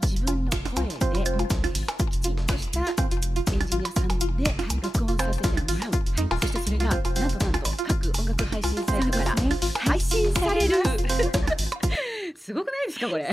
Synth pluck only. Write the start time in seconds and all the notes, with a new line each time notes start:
0.27 F4
0.52 F4
0.77 F4
1.15 F4
1.39 F4
1.64 F4
2.00 F4
2.24 F4
2.49 F4
2.87 F4
3.11 F4
3.36 F4
3.72 F4
3.96 F4
4.21 F4
4.59 F4
4.84 F4
5.08 F4
5.44 F4
5.69 F4
5.93 F4
6.18 D#4
6.31 F4
6.42 F4
6.56 F4
6.80 F4
6.92 F4
7.05 F4
7.54 F4
7.79 F4
7.90 F4
8.39 F4
8.64 F4
8.77 F4
9.26 F4
9.51 F4
9.62 F4
10.11 F4
10.36 F4
10.49 F4
10.98 F4
11.23 F4
11.34 F4
11.83 F4